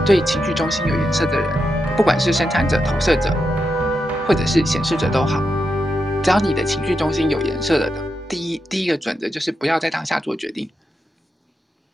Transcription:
Already playing: G1 G4 B4
0.09 G3 B3 D4 G4 G#4 C5, darbuka tek
0.23 darbuka tek
0.34 D2 B4 D5, darbuka tek
0.60 G3 B3 D4 G4 C5 D#5, darbuka tek
0.85 G1 B4 D5, darbuka dum
1.10 G3 B3 D4 G4, darbuka tek
1.23 darbuka tek
1.33 G3 B3 D4 G4, darbuka tek
1.56 F1 G#4 D5, darbuka dum
1.83 G#3 C4 F4 G#4 C5 D#5, darbuka tek
1.96 darbuka tek
2.06 C2 G#4 D5, darbuka tek
2.35 G#3 C4 F4 G#4 D5 F5, darbuka tek
2.57 F1 C5 D#5, darbuka dum
2.84 G#3 C4 F4 G#4 D5, darbuka tek
2.88 B4
2.96 darbuka tek
3.06 G#3 C4 F4 G#4 C5, darbuka tek
3.12 G#4
3.29 G1, darbuka dum
3.33 G4 B4
3.56 G3 B3 D4 G4, darbuka tek
3.80 D2, darbuka tek
3.96 darbuka tek
4.08 G3 B3 D4 G4, darbuka tek
4.31 G1, darbuka dum
4.45 darbuka tek
4.58 G3 B3 D4 G4, darbuka dum
4.70 darbuka dum
4.79 G3 B3 D4 G4, darbuka tek
4.92 darbuka tek
4.98 G3 B3 G4
5.03 G1 D4 G4, darbuka dum

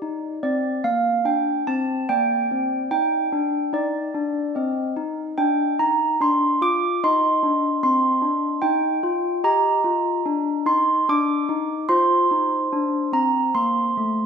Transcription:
Already playing: D5
0.02 D#4
0.43 C4 D5
0.84 A#3 F5
1.25 D4 G5
1.67 C4 A5
2.09 A#3 D5 G5
2.51 C4
2.91 D#4 G5
3.32 D4
3.73 D#4 D5
4.15 D4
4.55 C4 D#5
4.97 D#4
5.38 D4 G5
5.79 D#4 A#5
6.21 D4 C6
6.62 F4 D6
7.04 D#4 D#5 C6
7.43 D4
7.83 C4 C6
8.22 D4
8.62 D#4 G5
9.03 F4
9.44 G4 D#5 A#5
9.84 F4
10.26 D4
10.66 D#4 C6
11.09 D4 D6
11.49 D#4
11.89 F4 C5 C6
12.31 D#4
12.73 D4
13.13 C4 A#5
13.55 A#3 C6
13.97 A3

